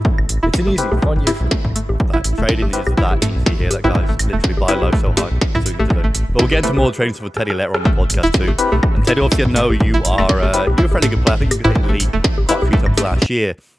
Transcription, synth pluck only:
0.05 0.09 A3 medium
0.43 0.46 E4 medium
0.67 0.72 A3 medium
0.91 0.95 A3 medium
1.27 1.31 E4 loud
1.51 1.57 A3 medium
1.75 1.80 A3 medium
2.13 2.17 E4 loud
2.38 2.43 A3 medium
2.62 2.66 A3 medium
2.97 3.02 E4 loud
3.22 3.28 A3 medium
3.46 3.50 A3 medium
3.84 3.88 E4 loud
4.09 4.14 A3 medium
4.33 4.36 A3 medium
4.68 4.72 E4 loud
4.93 4.99 A3 medium
5.17 5.21 A3 medium
5.55 5.58 E4 loud
5.79 5.84 A3 medium
6.04 6.07 A3 medium
6.39 6.43 E4 loud
6.63 6.70 A3 medium
7.85 7.90 A3 medium
8.23 8.27 E4 loud
8.48 8.53 A3 medium
8.72 8.75 A3 medium
9.07 9.11 E4 loud
9.32 9.38 A3 medium
9.56 9.60 A3 medium
9.94 9.97 E4 loud
10.18 10.23 A3 medium
10.43 10.46 A3 medium
10.78 10.82 E4 loud
11.02 11.09 A3 medium
11.26 11.31 A3 medium
11.64 11.68 E4 loud
11.89 11.94 A3 medium
12.13 12.17 A3 medium
12.49 12.53 E4 loud
12.73 12.79 A3 medium
12.98 13.02 A3 medium

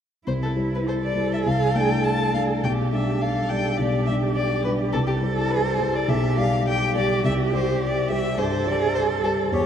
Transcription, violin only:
0.27 0.33 C5 soft
0.43 0.51 A4 soft
0.75 0.80 B4 soft
0.88 0.94 C5 soft
1.03 1.31 D5 soft
1.33 1.39 E5 soft
1.46 1.77 F5 soft
1.75 2.06 G5 soft
2.04 2.33 A5 soft
2.34 2.42 F5 soft
2.64 2.72 G5 soft
2.93 3.23 E5 soft
3.21 3.51 F5 soft
3.49 3.79 G5 soft
3.78 4.06 D5 soft
4.06 4.14 E5 soft
4.35 4.63 D5 soft
4.64 4.72 B4 soft
4.93 4.99 A4 medium
5.07 5.15 G4 soft
5.37 5.52 A4 medium
5.50 5.65 B4 soft
5.66 5.97 C5 soft
5.95 6.10 D5 soft
6.09 6.38 E5 medium
6.38 6.67 F5 medium
6.68 6.95 G5 medium
6.95 7.24 D5 medium
7.25 7.33 E5 medium
7.54 7.82 C5 medium
7.83 8.10 D5 medium
8.10 8.40 E5 medium
8.38 8.69 C5 medium
8.68 8.94 D5 medium
8.95 9.03 C5 medium
9.24 9.32 A4 medium
9.53 9.66 C#5 medium

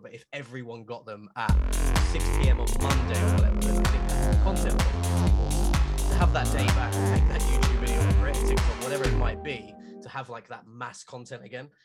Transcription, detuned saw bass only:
1.49 1.95 F1 medium
1.96 2.31 F1 loud
2.33 2.79 G#1 loud
2.81 3.02 F2 medium
3.04 3.36 F2 medium
3.38 3.60 F1 medium
3.62 4.07 F1 loud
4.09 4.20 F1 loud
4.22 4.68 G#1 loud
4.70 4.91 F1 loud
4.93 5.25 F2 medium
5.27 5.73 G1 medium
5.74 6.09 G1 loud
6.11 6.57 A#1 loud
6.59 6.80 G2 loud
6.82 7.14 G2 loud
7.16 7.38 G1 medium
7.40 7.85 G1 loud
7.87 7.98 G1 medium
8.00 8.22 G2 medium
8.24 8.69 G1 medium
9.05 9.27 F1 medium

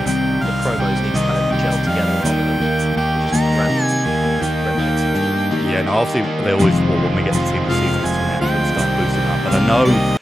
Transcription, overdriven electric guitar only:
0.00 0.43 G3 medium
0.00 1.16 D#4 medium
0.00 0.80 G4 medium
0.06 1.88 C3 medium
0.44 1.89 G3 medium
0.80 1.52 G4 medium
1.16 3.33 D#4 medium
1.53 2.97 G4 medium
1.89 2.61 G3 medium
2.25 4.06 D#3 medium
2.61 4.05 A#3 medium
2.97 3.68 G4 medium
3.34 5.15 D#4 medium
3.70 5.13 G4 medium
4.06 4.77 A#3 medium
4.43 6.24 D#3 medium
4.79 6.23 A#3 medium
5.15 5.86 G4 medium
5.51 6.60 D#4 medium
5.87 6.60 G4 medium
6.24 6.60 A#3 medium
6.58 7.32 F2 loud
6.58 7.32 C3 loud
6.58 6.97 F3 loud
6.58 6.96 G#3 medium
6.58 6.96 C4 medium
6.58 6.94 F4 loud
6.95 7.31 F3 medium
6.95 7.32 G#3 medium
6.95 7.34 C4 medium
6.95 7.34 F4 medium
7.32 7.69 F3 medium
7.32 7.68 G#3 medium
7.32 7.69 C4 medium
7.32 7.67 F4 medium
7.68 8.77 F2 medium
7.68 8.77 C3 medium
7.68 8.43 F3 medium
7.68 8.43 G#3 medium
7.68 8.43 C4 medium
7.68 8.40 F4 medium
8.41 8.77 F3 soft
8.41 8.77 G#3 medium
8.41 8.80 C4 medium
8.41 8.76 F4 medium
8.78 9.51 C3 medium
8.78 9.49 D#3 medium
8.78 9.16 G3 medium
8.78 9.15 C4 loud
8.78 9.13 G4 loud
9.14 9.50 G3 medium
9.14 9.52 C4 medium
9.14 9.53 G4 medium
9.50 9.88 D#3 medium
9.50 9.88 G3 medium
9.50 9.87 C4 medium
9.50 9.86 G4 medium
9.87 10.17 C3 medium
9.87 10.17 D#3 medium
9.87 10.17 G3 medium
9.87 10.17 C4 medium
9.87 10.17 G4 loud

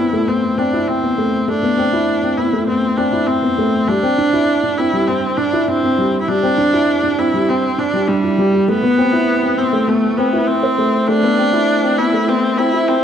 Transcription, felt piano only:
0.00 0.28 B3 medium
0.00 0.58 C4 medium
0.00 0.73 E4 medium
0.13 0.27 A3 medium
0.28 0.37 B3 medium
0.58 0.72 C4 medium
0.73 0.82 E4 medium
0.88 1.02 C4 medium
1.03 1.17 B3 medium
1.18 1.26 A3 medium
1.48 1.56 A3 medium
1.63 1.77 B3 medium
1.78 1.92 C4 medium
1.93 2.01 E4 loud
2.23 2.32 C4 medium
2.38 2.47 B3 medium
2.53 2.67 A3 medium
2.67 2.76 B3 medium
2.98 3.12 C4 medium
3.12 3.21 E4 medium
3.28 3.42 C4 medium
3.42 3.57 B3 medium
3.58 3.67 A3 medium
3.88 3.96 G3 medium
4.03 4.17 C4 medium
4.18 4.32 D4 medium
4.33 4.42 E4 medium
4.63 4.72 D4 medium
4.78 4.87 C4 medium
4.93 5.07 G3 medium
5.08 5.16 C4 medium
5.38 5.52 D4 medium
5.53 5.61 E4 medium
5.68 5.82 D4 medium
5.83 5.97 C4 medium
5.98 6.07 G3 medium
6.28 6.37 G3 medium
6.43 6.57 C4 medium
6.58 6.72 D4 medium
6.73 6.82 E4 medium
7.03 7.12 D4 medium
7.18 7.27 C4 medium
7.33 7.47 G3 medium
7.48 7.57 C4 medium
7.78 7.92 D4 medium
7.93 8.07 G3 medium
8.08 8.22 D4 medium
8.23 8.38 E4 medium
8.38 8.52 G3 medium
8.53 8.67 G4 medium
8.68 8.77 A3 medium
8.83 8.97 B3 medium
8.98 9.12 C4 medium
9.13 9.21 E4 medium
9.43 9.51 C4 medium
9.57 9.66 B3 medium
9.72 9.87 A3 medium
9.88 9.96 B3 medium
10.18 10.32 C4 medium
10.33 10.41 E4 medium
10.48 10.62 C4 medium
10.63 10.77 C5 medium
10.78 10.87 A3 medium
11.08 11.17 A3 medium
11.23 11.37 B3 medium
11.38 11.52 C4 medium
11.53 11.61 E4 loud
11.83 11.92 C4 medium
11.98 12.07 B3 medium
12.13 12.27 A3 medium
12.28 12.37 B3 medium
12.58 12.72 C4 loud
12.73 12.82 E4 loud
12.88 13.02 C4 medium

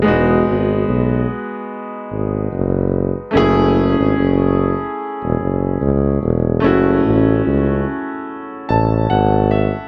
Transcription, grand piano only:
0.02 3.28 G#3 medium
0.02 3.29 B3 medium
0.02 3.30 D#4 medium
0.08 3.31 F#4 medium
3.31 6.57 A3 medium
3.31 6.58 C#4 medium
3.31 6.59 E4 medium
3.37 6.60 G#4 loud
6.60 9.87 A3 medium
6.60 9.87 C#4 medium
6.64 9.87 E4 medium
6.64 9.87 F#4 medium
8.69 9.07 A5 medium
9.10 9.48 F#5 medium
9.51 9.87 E5 medium

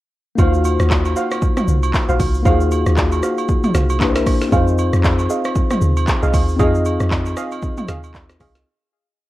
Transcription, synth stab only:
0.38 0.87 F#4 loud
0.38 0.87 C5 medium
0.38 0.87 F5 loud
1.16 1.29 F#4 medium
1.16 1.29 C5 medium
1.16 1.29 F5 medium
2.09 2.18 F#4 medium
2.09 2.18 C5 medium
2.09 2.18 F5 medium
2.45 2.94 F#4 medium
2.45 2.94 C5 medium
2.45 2.94 F5 loud
3.23 3.36 F#4 medium
3.23 3.36 C5 medium
3.23 3.36 F5 medium
3.75 3.88 F#4 medium
3.75 3.88 C5 medium
3.75 3.88 F5 medium
4.15 4.25 A#4 medium
4.15 4.25 C5 medium
4.15 4.25 E5 medium
4.52 5.01 G#4 loud
4.52 5.01 D#5 medium
4.52 5.01 F5 loud
5.30 5.43 G#4 medium
5.30 5.43 D#5 medium
5.30 5.43 F5 medium
6.22 6.32 G#4 medium
6.22 6.32 D#5 medium
6.22 6.32 F5 medium
6.59 7.07 G#4 loud
6.59 7.08 D#5 medium
6.59 7.08 F5 loud
7.37 7.50 G#4 medium
7.37 7.50 D#5 medium
7.37 7.50 F5 medium
7.88 8.01 G#4 medium
7.88 8.02 D#5 medium
7.88 8.02 F5 medium
8.40 8.64 G#4 medium
8.40 8.65 D#5 medium
8.40 8.65 F5 medium

